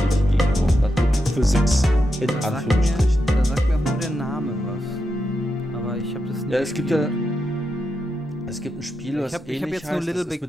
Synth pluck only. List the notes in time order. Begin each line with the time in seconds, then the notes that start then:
Already playing: D3 G3
0.00 A#3 F4
0.39 D3 G3 A#3 F4
0.97 D3 G3 A#3 F4
1.55 D3 G3 A#3 F4
1.84 D3 F#3 A3 F#4
2.28 D3 F#3 A3 F#4
2.70 D3 F#3 A3 F#4
3.28 D3 F#3 A3 F#4
3.86 C3 G3 A3 F4